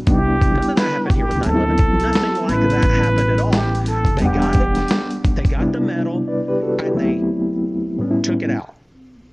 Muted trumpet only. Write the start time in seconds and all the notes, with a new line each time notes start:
0.08 G4
0.78 B4
1.06 F#4
1.12 G4
1.46 A4
2.49 B4
3.54 G4
3.88 A4
4.24 G4